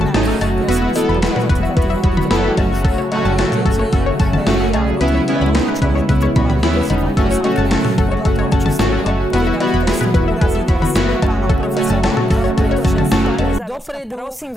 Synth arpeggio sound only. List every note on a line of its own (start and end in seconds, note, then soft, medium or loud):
0.01 0.09 A5 medium
0.14 0.23 A5 medium
0.28 0.36 A4 medium
0.41 0.50 A5 medium
0.68 0.77 B4 medium
0.82 0.90 E5 medium
1.09 1.17 B5 loud
1.22 1.31 B5 medium
1.36 1.44 B4 medium
1.50 1.58 B4 medium
1.63 1.71 E5 medium
1.77 1.85 B4 medium
1.90 1.98 E5 medium
2.04 2.12 B5 medium
2.17 2.25 B5 medium
2.31 2.39 B5 loud
2.44 2.52 B4 medium
2.58 2.66 A5 medium
2.85 2.93 A4 medium
2.98 3.07 C#5 medium
3.25 3.34 A5 loud
3.39 3.47 A5 medium
3.52 3.61 A4 medium
3.66 3.74 A4 medium
3.79 3.88 C#5 medium
3.93 4.01 A4 medium
4.06 4.15 C#5 medium
4.20 4.28 A5 medium
4.33 4.42 A5 medium
4.47 4.55 A5 medium
4.60 4.69 A4 medium
4.74 4.82 A5 medium
5.01 5.09 B4 medium
5.14 5.23 C#5 medium
5.41 5.50 B5 loud
5.55 5.63 B5 medium
5.68 5.77 B4 medium
5.82 5.90 B4 medium
5.95 6.04 C#5 medium
6.09 6.17 B4 medium
6.22 6.31 C#5 medium
6.36 6.44 B5 medium
6.50 6.58 B5 medium
6.63 6.71 B5 loud
6.77 6.85 B4 medium
6.90 6.98 B5 medium
7.17 7.25 A4 medium
7.31 7.39 C#5 medium
7.58 7.66 A5 loud
7.71 7.79 A5 medium
7.85 7.93 A4 medium
7.98 8.06 A4 medium
8.12 8.20 C#5 medium
8.25 8.33 A4 medium
8.39 8.47 C#5 medium
8.52 8.60 A5 medium
8.66 8.74 A5 medium
8.79 8.88 A5 loud
8.93 9.01 A4 medium
9.06 9.15 A5 medium
9.33 9.42 B4 medium
9.47 9.55 E5 medium
9.74 9.82 B5 loud
9.87 9.96 B5 medium
10.01 10.09 B4 medium
10.14 10.23 B4 medium
10.28 10.36 E5 medium
10.41 10.50 B4 medium
10.55 10.63 E5 medium
10.68 10.77 B5 medium
10.82 10.90 B5 medium
10.95 11.04 B5 loud
11.09 11.17 B4 medium
11.22 11.31 A5 medium
11.49 11.58 A4 medium
11.63 11.71 C#5 medium
11.90 11.98 A5 loud
12.04 12.12 A5 medium
12.17 12.25 A4 medium
12.30 12.39 A4 medium
12.44 12.52 C#5 medium
12.57 12.66 A4 medium
12.71 12.79 C#5 medium
12.85 12.93 A5 medium
12.98 13.06 A5 medium
13.12 13.20 A5 loud
13.25 13.33 A4 medium
13.39 13.47 A5 medium